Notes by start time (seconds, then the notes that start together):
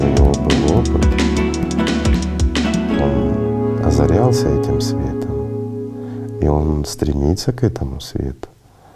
Already playing: A3 B3 D4 E4 F#4 E5
0.00 D2 F#3 E4
0.17 kick, closed hi-hat
0.25 high conga
0.34 closed hi-hat
0.51 snare, closed hi-hat, high conga
0.68 closed hi-hat
0.77 high conga
0.85 closed hi-hat
1.02 A3 D4 E4 F#4 B4, kick, closed hi-hat, high conga
1.10 A3 D4 E4 F#4 B4
1.20 snare, closed hi-hat
1.36 A3 D4 E4 F#4 A4, closed hi-hat, high conga
1.54 closed hi-hat
1.63 high conga
1.71 closed hi-hat
1.79 A3 D4 E4 F#4 B4
1.88 snare, closed hi-hat, high conga
2.04 A3 D4 E4 F#4 B4, kick, closed hi-hat
2.14 snare, high conga
2.22 closed hi-hat
2.40 kick, closed hi-hat, high conga
2.57 snare, closed hi-hat
2.65 A3 D4 E4 F#4 E5
2.74 closed hi-hat, high conga
2.89 A2 A3 B3 C#4 E4 G#4
2.94 C#5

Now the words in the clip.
у него был опыт, он озарялся этим светом, и он стремится к этому свету,